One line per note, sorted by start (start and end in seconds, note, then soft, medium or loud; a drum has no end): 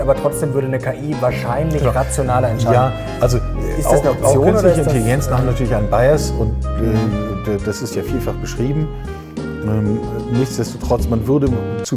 0.00 0.12 G1 medium
0.00 0.16 D#3 medium
0.00 0.17 A#3 medium
0.00 0.17 C#4 medium
0.00 0.17 G4 medium
0.00 0.17 C5 medium
0.14 0.76 G3 medium
0.14 0.77 C#4 medium
0.14 0.26 D#4 medium
0.14 0.77 D#4 medium
0.14 0.26 A#4 medium
0.14 0.77 A#4 medium
0.14 0.26 C#5 medium
0.14 0.26 G5 medium
0.14 muted upright bass stroke soft
0.19 0.82 A#4 medium
0.30 1.09 A#1 medium
0.30 0.65 D#3 soft
0.30 0.65 A#3 soft
0.30 0.66 C#4 soft
0.30 0.66 G4 soft
0.30 open hi-hat soft
0.80 1.14 D#3 medium
0.80 1.14 A#3 medium
0.80 1.14 C#4 medium
0.80 1.15 G4 medium
0.80 closed hi-hat medium
1.12 1.23 E4 medium
1.12 1.23 A#4 medium
1.12 1.23 C5 medium
1.12 2.71 C5 medium
1.12 1.23 G#5 medium
1.12 muted upright bass stroke soft
1.12 snare medium
1.12 ride medium
1.27 2.22 C2 medium
1.27 1.62 C3 soft
1.27 1.57 G#3 medium
1.27 1.63 A#3 soft
1.27 1.57 C4 medium
1.27 1.57 E4 medium
1.27 1.63 E4 soft
1.27 1.63 G#4 soft
1.27 1.58 A#4 medium
1.75 2.10 C3 medium
1.75 2.10 A#3 medium
1.75 2.11 E4 medium
1.75 2.11 G#4 medium
1.75 closed hi-hat soft
2.09 open hi-hat soft
2.25 3.19 G#1 medium
2.25 2.59 C3 soft
2.25 2.60 A#3 medium
2.25 2.60 E4 medium
2.25 2.60 G#4 medium
2.25 open hi-hat soft
2.73 3.08 C3 medium
2.73 3.08 A#3 medium
2.73 3.08 E4 medium
2.73 3.08 G#4 medium
2.73 3.19 E5 loud
2.73 closed hi-hat soft
3.05 3.20 F3 medium
3.05 3.21 C4 soft
3.05 3.21 D#4 medium
3.05 3.17 F4 medium
3.05 3.21 G4 medium
3.05 3.17 C5 medium
3.05 3.17 D#5 medium
3.05 3.17 G#5 medium
3.05 open hi-hat soft
3.22 3.99 F1 medium
3.22 3.56 F3 soft
3.22 3.57 C4 soft
3.22 3.57 D#4 soft
3.22 3.57 G#4 medium
3.22 3.55 D#5 medium
3.22 open hi-hat soft
3.54 3.69 F3 medium
3.54 3.69 C4 medium
3.54 3.70 D#4 medium
3.54 3.70 G#4 medium
3.54 3.71 C#5 medium
3.71 4.05 F3 medium
3.71 4.05 C4 medium
3.71 4.05 D#4 medium
3.71 4.06 G#4 medium
3.71 4.16 C5 medium
3.71 closed hi-hat soft
4.03 4.19 F#1 medium
4.03 4.64 F3 medium
4.03 4.65 C4 medium
4.03 4.65 D#4 medium
4.03 4.14 F4 medium
4.03 4.65 A#4 medium
4.03 4.14 C5 medium
4.03 4.14 D#5 medium
4.03 4.14 G#5 loud
4.19 5.13 G#1 medium
4.19 4.53 F3 soft
4.19 4.53 C4 soft
4.19 4.54 D#4 soft
4.19 4.50 G#4 medium
4.19 4.54 G#4 soft
4.19 open hi-hat soft
4.67 5.02 F3 medium
4.67 5.02 C4 medium
4.67 5.02 D#4 medium
4.67 5.02 G#4 medium
4.67 5.14 F5 medium
4.67 closed hi-hat soft
4.99 5.14 F3 medium
4.99 5.15 C4 medium
4.99 5.15 D#4 medium
4.99 5.15 G#4 medium
5.16 6.10 F1 medium
5.16 5.50 F3 soft
5.16 5.50 C4 soft
5.16 5.50 D#4 medium
5.16 5.51 G#4 medium
5.16 5.50 D#5 loud
5.16 open hi-hat soft
5.51 5.66 C#5 medium
5.64 5.98 F3 medium
5.64 5.99 C4 medium
5.64 5.99 D#4 medium
5.64 5.99 G#4 medium
5.64 closed hi-hat soft
5.68 6.12 C5 medium
5.97 open hi-hat soft
6.13 6.90 C2 medium
6.13 6.47 F3 soft
6.13 6.42 F3 medium
6.13 6.42 C4 medium
6.13 6.47 C4 soft
6.13 6.47 D#4 soft
6.13 6.43 D#4 medium
6.13 6.43 G#4 medium
6.13 6.48 G#4 medium
6.13 6.47 G#4 medium
6.13 open hi-hat soft
6.62 6.96 F3 medium
6.62 6.96 C4 medium
6.62 6.97 D#4 medium
6.62 6.97 G#4 medium
6.62 7.09 D#5 loud
6.62 closed hi-hat soft
6.94 7.05 F4 medium
6.94 7.05 A#4 medium
6.94 7.05 D5 medium
6.94 7.05 G#5 loud
6.94 muted upright bass stroke soft
6.94 open hi-hat soft
7.10 7.56 A#1 medium
7.10 7.44 A#2 soft
7.10 7.45 F3 soft
7.10 7.45 G#3 medium
7.10 7.45 D4 soft
7.10 7.42 D5 loud
7.10 open hi-hat soft
7.45 7.52 C5 medium
7.58 8.04 F2 medium
7.58 7.93 A#2 medium
7.58 7.93 F3 medium
7.58 7.93 G#3 medium
7.58 7.93 D4 medium
7.58 7.91 A#4 medium
7.58 closed hi-hat medium
7.91 8.06 F3 medium
7.91 8.06 A#3 soft
7.91 8.06 D4 soft
7.91 8.07 G#4 medium
7.91 8.09 G#4 medium
7.91 open hi-hat soft
8.06 9.00 F1 medium
8.06 8.41 A#2 soft
8.06 8.41 F3 medium
8.06 8.42 G#3 medium
8.06 8.42 D4 soft
8.06 8.53 F4 medium
8.06 open hi-hat soft
8.56 8.90 A#2 medium
8.56 8.90 F3 medium
8.56 8.90 G#3 medium
8.56 8.90 D4 medium
8.56 9.05 G#4 medium
8.56 closed hi-hat soft
9.04 9.81 D#2 medium
9.04 9.38 D#3 soft
9.04 9.38 A#3 soft
9.04 9.39 C#4 soft
9.04 9.39 G4 soft
9.04 9.21 G4 medium
9.04 open hi-hat soft
9.36 9.51 D#3 medium
9.36 9.52 A#3 medium
9.36 9.52 C#4 medium
9.36 9.52 G4 medium
9.36 9.83 A#4 medium
9.36 snare medium
9.36 ride medium
9.53 9.87 D#3 medium
9.53 9.87 A#3 medium
9.53 9.87 C#4 medium
9.53 9.87 G4 medium
9.85 10.01 F2 medium
9.85 10.00 F3 medium
9.85 10.00 A#3 medium
9.85 10.00 D4 medium
9.85 10.01 G#4 medium
9.85 10.79 G#4 medium
9.85 open hi-hat soft
10.01 10.79 A#1 medium
10.01 10.35 A#2 soft
10.01 10.36 F3 soft
10.01 10.36 G#3 soft
10.01 10.36 D4 soft
10.01 snare soft
10.18 snare medium
10.33 10.45 F4 medium
10.33 10.45 A#4 medium
10.33 10.45 D5 medium
10.33 10.45 G#5 loud
10.33 snare medium
10.49 10.84 A#2 medium
10.49 10.84 F3 medium
10.49 10.84 G#3 medium
10.49 10.84 D4 medium
10.49 high tom medium
10.66 snare medium
10.82 10.97 D2 medium
10.82 snare medium
10.98 11.46 D#2 medium
10.98 11.27 D#3 medium
10.98 11.32 D#3 soft
10.98 11.27 G3 soft
10.98 11.27 A#3 soft
10.98 11.32 A#3 soft
10.98 11.28 C#4 soft
10.98 11.33 C#4 soft
10.98 11.28 G4 medium
10.98 11.33 G4 medium
10.98 kick medium
10.98 crash medium
11.46 11.85 G2 medium
11.46 11.80 D#3 medium
11.46 11.69 D#3 medium
11.46 11.81 A#3 medium
11.46 11.69 A#3 medium
11.46 11.68 C#4 medium
11.46 11.81 C#4 medium
11.46 11.69 G4 medium
11.46 11.81 G4 medium
11.46 hi-hat pedal soft
11.46 ride medium
11.52 11.85 A#3 medium
11.79 ride soft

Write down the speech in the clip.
aber trotzdem würde eine KI wahrscheinlich genau. rationaler entscheiden. Ja, also ist das eine Option? Auch künstliche Intelligenz das, haben äh, natürlich einen Bias und mhm. das ist ja vielfach beschrieben. Ähm, nichtsdestotrotz, man würde zu